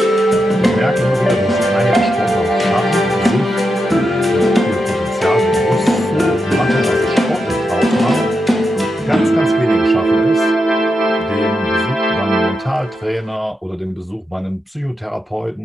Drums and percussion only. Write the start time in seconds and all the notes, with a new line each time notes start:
0.00 shaker
0.17 ride, shaker
0.32 kick, ride, shaker
0.51 shaker
0.64 snare, ride, shaker
0.96 kick, ride, shaker
1.15 shaker
1.30 kick, ride, shaker
1.48 snare
1.61 ride, shaker
1.80 shaker
1.94 snare, ride, shaker
2.13 shaker
2.27 kick, ride, shaker
2.45 shaker
2.60 ride, shaker
2.77 shaker
2.92 ride, shaker
3.10 shaker
3.25 snare, ride, shaker
3.57 ride, shaker
3.76 shaker
3.90 kick, ride, shaker
4.22 ride, shaker
4.41 snare, shaker
4.55 snare, ride, shaker
4.72 shaker
4.86 ride, shaker
5.06 shaker
5.21 ride, shaker
5.39 ride, shaker
5.53 kick, ride, shaker
5.72 shaker
5.86 snare, ride, shaker
6.18 kick, ride, shaker
6.38 shaker
6.51 kick, ride, shaker
6.69 snare
6.83 ride, shaker
7.01 shaker
7.16 snare, ride, shaker
7.35 shaker
7.49 kick, ride, shaker
7.69 shaker
7.81 snare, ride, shaker
7.91 snare, ride
7.99 snare, ride, shaker
8.08 snare, ride
8.14 shaker
8.31 shaker
8.47 snare, ride, shaker
8.64 shaker
8.78 ride, shaker
8.97 shaker
9.13 kick, floor tom, splash